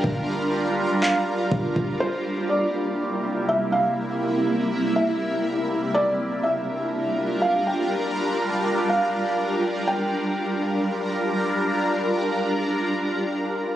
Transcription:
<<
  \new Staff \with { instrumentName = "Felt piano" } { \time 4/4 \key g \dorian \tempo 4 = 122 r2 f''4 r4 | c''4 d''2 e''8 f''8 | r2 e''4 r4 | d''4 e''2 f''8 g''8 |
r2 f''4 r4 | g''2. r4 | r1 | }
  \new Staff \with { instrumentName = "Ambient pad" } { \time 4/4 \key g \dorian << { <f' bes'>1 | <c bes e'>1~ | <c bes e'>1 | <g f' bes'>1~ |
<g f' bes'>1 | <g d' f' bes'>1~ | <g d' f' bes'>1 | } \\ { <g d'>1~ | <g d'>1~ | <g d'>1 | d'1~ |
d'1 | r1 | r1 | } >> }
  \new Staff \with { instrumentName = "808-style bass" } { \clef bass \time 4/4 \key g \dorian g,,4.~ g,,16 r4 r16 g,,8 g,,8 | r1 | r1 | r1 |
r1 | r1 | r1 | }
  \new DrumStaff \with { instrumentName = "Drums" } \drummode { \time 4/4 bd4 r4 hc4 bd8 bd8 | r4 r4 r4 r4 | r4 r4 r4 r4 | r4 r4 r4 r4 |
r4 r4 r4 r4 | r4 r4 r4 r4 | r4 r4 r4 r4 | }
>>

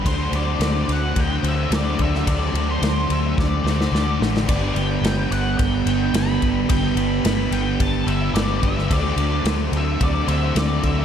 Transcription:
<<
  \new Staff \with { instrumentName = "Lead electric guitar" } { \time 4/4 \key g \major \tempo 4 = 108 c''8 d''8 d''8 fis''8 g''8 e''8 d''8 e''8 | d''8. c''8. e''8 d''4. r8 | d''8 g''4 fis''8 g''4 b''8. r16 | g''8 b''4 g''8 a''8 e''8 d''8 e''8 |
d''4 r8 e''8 d''8 e''8 d''8 e''8 | }
  \new Staff \with { instrumentName = "Overdriven electric guitar" } { \time 4/4 \key g \major <d fis a d' fis' c''>1~ | <d fis a d' fis' c''>1 | <g b d' g' b'>1~ | <g b d' g' b'>1 |
<d fis a d' fis' c''>1 | }
  \new Staff \with { instrumentName = "Overdriven electric guitar" } { \time 4/4 \key g \major <d fis a d' fis' c''>2~ <d fis a d' fis' c''>8 <d fis a d' fis' c''>8 <d fis a d' fis' c''>4 | <d fis a d' fis' c''>2~ <d fis a d' fis' c''>8 <d fis a d' fis' c''>8 <d fis a d' fis' c''>4 | <g b d' g' b'>2~ <g b d' g' b'>8 <g b d' g' b'>8 <g b d' g' b'>4 | <g b d' g' b'>2~ <g b d' g' b'>8 <g b d' g' b'>8 <g b d' g' b'>4 |
<d fis a d' fis' c''>2~ <d fis a d' fis' c''>8 <d fis a d' fis' c''>8 <d fis a d' fis' c''>4 | }
  \new Staff \with { instrumentName = "Distorted electric guitar" } { \clef bass \time 4/4 \key g \major <d a d'>8 <a d'>8 <d a d'>8 <a d'>4. <d a d'>8 <a d'>8 | <d a d'>8 <a d'>8 <d a d'>8 <a d'>4. <d a d'>8 <a d'>8 | <g, d g>8 <d g>8 <g, d g>8 <d g>4. <g, d g>8 <d g>8 | <g, d g>8 <d g>8 <g, d g>8 <d g>4. <g, d g>8 <d g>8 |
<d a d'>8 <a d'>8 <d a d'>8 <a d'>4. <d a d'>8 <a d'>8 | }
  \new Staff \with { instrumentName = "Fingered electric bass" } { \clef bass \time 4/4 \key g \major d,8 d,8 d,8 d,8 d,8 d,8 d,8 d,8 | d,8 d,8 d,8 d,8 d,8 d,8 d,8 a,,8 | g,,8 g,,8 g,,8 g,,8 g,,8 g,,8 g,,8 g,,8 | g,,8 g,,8 g,,8 g,,8 g,,8 g,,8 g,,8 g,,8 |
d,8 d,8 d,8 d,8 d,8 d,8 d,8 d,8 | }
  \new DrumStaff \with { instrumentName = "Drums" } \drummode { \time 4/4 <bd cymr>8 cymr8 <cymr sn>8 cymr8 <bd cymr>8 cymr8 <cymr sn>8 <bd cymr>16 sn16 | <bd cymr>8 cymr8 <cymr sn>8 cymr8 <bd sn>8 sn16 sn16 sn8 sn16 sn16 | <cymc bd cymr>8 cymr8 <cymr sn>8 cymr8 <bd cymr>8 cymr8 <cymr sn>8 <bd cymr>8 | <bd cymr>8 cymr8 <cymr sn>8 cymr8 <bd cymr>8 cymr8 <cymr sn>8 <bd cymr>16 sn16 |
<bd cymr>8 cymr8 <cymr sn>8 cymr8 <bd cymr>8 cymr8 <cymr sn>8 <bd cymr>8 | }
>>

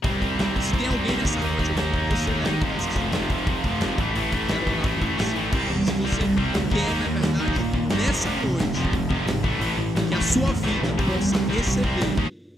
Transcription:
<<
  \new Staff \with { instrumentName = "Distorted electric guitar" } { \clef bass \time 4/4 \key a \minor \tempo 4 = 176 <c g c'>8 <c g c'>8 <c g c'>8 <c g c'>8 <c g c'>8 <c g c'>8 <c g c'>8 <ees bes ees'>8 | <ees bes ees'>8 <ees bes ees'>8 <ees bes ees'>8 <ees bes ees'>8 <ees bes ees'>8 <ees bes ees'>8 <ees bes ees'>8 <f, c f>8 | <f, c f>8 <f, c f>8 <f, c f>8 <f, c f>8 <f, c f>8 <f, c f>8 <f, c f>8 <a, e a>8 | <a, e a>8 <a, e a>8 <a, e a>8 <a, e a>8 <a, e a>8 <a, e a>8 <a, e a>8 <a, e a>8 |
<c g c'>8 <c g>8 <c g>8 <c g c'>8 <c g>8 <c g c'>8 <c g>8 <ees bes ees'>8 | <ees bes ees'>8 <ees bes>8 <ees bes>8 <ees bes ees'>8 <ees bes>8 <ees bes>8 <ees bes ees'>8 <f, c f>8 | <f, c f>8 <f, c>8 <f, c>8 <f, c f>8 <f, c>8 <f, c f>8 <f, c>8 <a, e a>8 | <a, e a>8 <a, e>8 <a, e>8 <a, e a>8 <a, e>8 <a, e>8 <a, e a>8 <a, e>8 |
<c g c'>8 <c g>8 <c g>8 <c g c'>8 <c g>8 <c g c'>8 <c g>8 <ees bes ees'>8 | }
  \new Staff \with { instrumentName = "Distorted electric guitar" } { \clef bass \time 4/4 \key a \minor <c g c'>8 <c g c'>8 <c g c'>8 <c g c'>8 <c g c'>8 <c g c'>8 <c g c'>8 <ees bes ees'>8 | <ees bes ees'>8 <ees bes ees'>8 <ees bes ees'>8 <ees bes ees'>8 <ees bes ees'>8 <ees bes ees'>8 <ees bes ees'>8 <f, c f>8 | <f, c f>8 <f, c f>8 <f, c f>8 <f, c f>8 <f, c f>8 <f, c f>8 <f, c f>8 <a, e a>8 | <a, e a>8 <a, e a>8 <a, e a>8 <a, e a>8 <a, e a>8 <a, e a>8 <a, e a>8 <a, e a>8 |
<c g c'>8 <c g>8 <c g>8 <c g c'>8 <c g>8 <c g c'>8 <c g>8 <ees bes ees'>8 | <ees bes ees'>8 <ees bes>8 <ees bes>8 <ees bes ees'>8 <ees bes>8 <ees bes>8 <ees bes ees'>8 <f, c f>8 | <f, c f>8 <f, c>8 <f, c>8 <f, c f>8 <f, c>8 <f, c f>8 <f, c>8 <a, e a>8 | <a, e a>8 <a, e>8 <a, e>8 <a, e a>8 <a, e>8 <a, e>8 <a, e a>8 <a, e>8 |
<c g c'>8 <c g>8 <c g>8 <c g c'>8 <c g>8 <c g c'>8 <c g>8 <ees bes ees'>8 | }
  \new Staff \with { instrumentName = "Picked electric bass" } { \clef bass \time 4/4 \key a \minor c,8 c,8 c,8 c,8 c,8 c,8 c,8 ees,8 | ees,4 ees,8 ees,8 ees,8 ees,8 ees8 f,,8 | f,,8 f,,8 f,,8 f,,8 f,,8 f,,8 f,,8 a,,8 | a,,4 a,,8 a,,8 a,,8 a,,8 a,8 a,,8 |
c,8 e,8 c,8 c,8 c,8 c,8 d,8 ees,8 | ees,8 ees,8 ees,8 ees,8 bes,4 g,8 f,,8 | f,,8 a,,8 f,,8 f,,8 f,,8 f,,8 aes,,8 a,,8 | a,,8 a,,8 a,,8 a,,8 e,4 c,8 b,,8 |
c,8 e,8 c,8 c,8 c,8 c,8 a,,8 ees,8 | }
  \new DrumStaff \with { instrumentName = "Drums" } \drummode { \time 4/4 <hho bd>8 <hho bd>8 <hho sn>8 <hho bd>8 <hho bd>8 <hho bd>8 <hho sn>8 <hho bd>8 | hho8 <hho bd>8 <hho sn>8 <hho bd>8 <hho bd>8 <hho bd>8 <hho sn>8 <hho bd>8 | hho8 <hho bd>8 <hho sn>8 <hho bd>8 <hho bd>8 <hho bd>8 <hho sn>8 <hho bd>8 | hho8 <hho bd>8 <hho sn>8 <hho bd>8 <hho bd>8 <hho bd>8 <hho sn>8 hho8 |
<cymc bd>4 <hho sn>8. bd16 <hho bd>8 bd8 <hho sn>8 bd8 | hho4 <hho sn>8. bd16 <hho bd>8 bd8 <hho sn>8 bd8 | hho4 <hho sn>8. bd16 <hho bd>8 bd8 <hho sn>8 bd8 | hho4 <hho sn>8. bd16 <hho bd>8 bd8 sn8 sn8 |
<hho bd>4 <hho sn>8. bd16 <hho bd>8 bd8 <hho sn>8 bd8 | }
>>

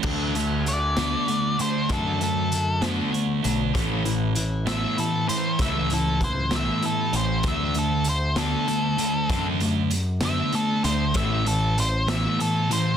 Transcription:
<<
  \new Staff \with { instrumentName = "Lead electric guitar" } { \time 6/8 \key d \lydian \tempo 4. = 65 r4 d''4. c''8 | a'8 a'4 r4. | r4. e''8 a'8 c''8 | e''8 a'8 c''8 e''8 a'8 c''8 |
e''8 a'8 c''8 a'4.~ | a'8 r4 e''8 a'8 c''8 | e''8 a'8 c''8 e''8 a'8 c''8 | }
  \new Staff \with { instrumentName = "Clean electric guitar" } { \time 6/8 \key d \lydian d8 a8 d8 a8 fis'8 d'8 | d8 a8 d8 a8 fis'8 d'8 | a,8 e8 e8 a8 e'8 cis'8 | a,8 e8 e8 a8 e'8 cis'8 |
r2. | r2. | r2. | }
  \new Staff \with { instrumentName = "Distorted electric guitar" } { \clef bass \time 6/8 \key d \lydian <d a d'>8 <d a>8 r8 <d a d'>8 <d a>8 <d a>8 | <d a d'>8 <d a>8 r8 <d a d'>8 <d a>8 <d a>8 | <a, e a>8 <a, e>8 r8 <a, e a>8 <a, e>8 <a, e>8 | <a, e a>8 <a, e>8 r8 <a, e a>8 <a, e>8 <a, e>8 |
<d a d'>8 <d a>8 r8 <d a d'>8 <d a>8 <d a>8 | <d a d'>8 <d a>8 r8 <d a d'>8 <d a>8 <d a>8 | <a, e a>8 <a, e>8 r8 <a, e a>8 <a, e>8 <a, e>8 | }
  \new Staff \with { instrumentName = "Distorted electric guitar" } { \clef bass \time 6/8 \key d \lydian <d a d'>8 <d a>8 r8 <d a d'>8 <d a>8 <d a>8 | <d a d'>8 <d a>8 r8 <d a d'>8 <d a>8 <d a>8 | <a, e a>8 <a, e>8 r8 <a, e a>8 <a, e>8 <a, e>8 | <a, e a>8 <a, e>8 r8 <a, e a>8 <a, e>8 <a, e>8 |
<d a d'>8 <d a>8 r8 <d a d'>8 <d a>8 <d a>8 | <d a d'>8 <d a>8 r8 <d a d'>8 <d a>8 <d a>8 | <a, e a>8 <a, e>8 r8 <a, e a>8 <a, e>8 <a, e>8 | }
  \new Staff \with { instrumentName = "Picked electric bass" } { \clef bass \time 6/8 \key d \lydian d,2 r4 | fis,2 r8 b,,8 | a,,2 r4 | cis,2 r8 a,,8 |
d,2 r4 | fis,2 r8 d,8 | a,,2 r4 | }
  \new DrumStaff \with { instrumentName = "Drums" } \drummode { \time 6/8 <cymc bd>8 hh8 hh8 <hh sn>8 hh8 hh8 | <hh bd>8 hh8 hh8 <hh sn>8 hh8 hh8 | <hh bd>8 hh8 hh8 <hh sn>8 hh8 hh8 | <hh bd>8 hh8 <hh bd>8 <hh sn>8 hh8 hh8 |
<hh bd>8 hh8 hh8 <hh sn>8 hh8 hh8 | <hh bd>8 hh8 hh8 <hh sn>8 hh8 hh8 | <hh bd>8 hh8 hh8 <hh sn>8 hh8 hh8 | }
>>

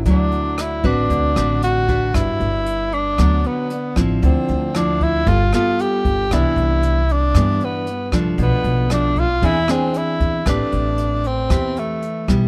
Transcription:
<<
  \new Staff \with { instrumentName = "Tenor saxophone" } { \time 4/4 \key d \major \tempo 4 = 115 d'4 e'8 d'4. fis'4 | \key g \major e'4. d'4 b4 r8 | c'4 d'8 e'8 f'8 f'8 g'4 | e'4. d'4 b4 r8 |
b4 d'8 f'8 e'8 bis8 e'4 | d'4. c'4 a4 r8 | }
  \new Staff \with { instrumentName = "Nylon-string guitar" } { \time 4/4 \key d \major << { <fis e'>4. <c' fis' b'>4 <c' fis' b'>4 <d' fis' b'>8~ | \key g \major <d' fis' b'>4 r4 <fis b d'>4 r8 <f c' e'>8~ | <f c' e'>4 <f c' e'>4 <b f' a'>8 <b f' a'>4. | <e b d'>4. r8 <e b d'>4 r8 <f a d'>8~ |
<f a d'>4 <f a d'>8 r8 <bis d' gis'>8 <bis d' gis'>4. | <c' g' b'>2 <c' g' b'>4 r8 <g b e'>8 | } \\ { d2 d2 | g,2 d2 | d2 g2 | c2 g,2 |
b,2 e2 | a2 e2 | } >> }
  \new Staff \with { instrumentName = "Upright bass" } { \clef bass \time 4/4 \key d \major d,4. a,,8 d,8 a,,4. | \key g \major g,,16 r16 g,,4. d,8 r4 a,,8 | d,16 r16 d,4. g,,8 r4 g,,8 | c,16 r16 c,4. g,8 r4 c,8 |
b,,16 r16 b,,4. e,8 r4 e,8 | a,,16 r16 a,,4. e,8 r4 b,,8 | }
  \new DrumStaff \with { instrumentName = "Drums" } \drummode { \time 4/4 <hh bd>8 hh8 <hh ss>8 <hh bd>8 <hh bd>8 <hh ss>8 hh8 <hh bd>8 | <hh bd ss>8 hh8 hh8 hh8 <hh bd ss>8 hh8 hh8 <hh bd ss>8 | <hh bd>8 hh8 <hh ss>8 <hh bd>8 <hh bd>8 <hh ss>8 hh8 <hh bd>8 | <hh bd ss>8 hh8 hh8 hh8 <hh bd ss>8 hh8 hh8 <hh bd ss>8 |
<hh bd>8 hh8 <hh ss>8 <hh bd>8 <hh bd>8 <hh ss>8 hh8 <hh bd>8 | <hh bd ss>8 hh8 hh8 hh8 <hh bd ss>8 hh8 hh8 <hh bd ss>8 | }
>>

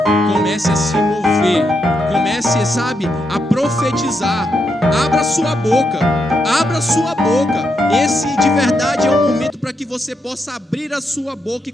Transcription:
<<
  \new Staff \with { instrumentName = "Upright piano" } { \time 2/4 \key ees \major \tempo 4 = 101 <ees'' aes'' c'''>8 bes''4 aes''8 | g''16 f''16 ees''16 g''16 f''16 ees''16 g''16 a''16 | <ees'' g'' bes''>2 | c'''16 d'''16 c'''16 bes''16 g''16 aes''16 g''16 f''16 |
<g' bes' ees''>8 <bes' ees'' g''>4 g''8 | f''8 <bes' ees'' g''>4 aes''8 | <ees'' g'' bes''>8 g''16 ees''16 f''16 g''8 aes''16 | <bes' ees'' g''>8 ees''16 f''16 <g' bes' ees''>16 d''8 ees''16 | }
  \new Staff \with { instrumentName = "Upright piano" } { \clef bass \time 2/4 \key ees \major aes,8 <ees aes ees'>8 ees,8 <ees aes ees'>8 | aes,8 <ees ces' ees'>8 ees,8 <ees ces' ees'>8 | bes,8 <ees bes g'>8 ees,8 <ees bes g'>8 | bes,8 <d bes f'>8 f,8 <d bes f'>8 |
ees,8 <ees bes ees'>8 bes,8 <ees bes ees'>8 | ees,8 <ees bes ees'>8 bes,8 <ees bes ees'>8 | g,8 <ees bes ees'>8 g,8 <ees bes ees'>8 | g,8 <ees bes ees'>8 g,8 <ees bes ees'>8 | }
>>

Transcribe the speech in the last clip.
comece a se mover, comece, sabe, a profetizar. Abra sua boca. Abra sua boca. Esse de verdade é o momento para que você possa abrir a sua boca e